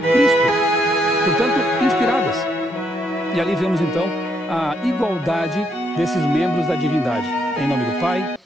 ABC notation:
X:1
M:3/4
L:1/16
Q:1/4=64
K:B
V:1 name="Violin"
b2 g6 f2 e2 | e4 d4 z2 g2 | f6 a2 g4 |]
V:2 name="Violin"
G4 B2 c6 | B4 A2 B2 c2 d2 | f d f d f d f d f d f d |]
V:3 name="Cello"
B2 G6 F2 E2 | E4 D4 z2 G2 | F6 A2 G4 |]
V:4 name="Viola" clef=bass
E,12 | F,8 F,4 | B,4 B,4 B,4 |]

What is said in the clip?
Cristo, portanto, inspiradas. E ali vemos então a igualdade desses membros da divindade, em nome do Pai,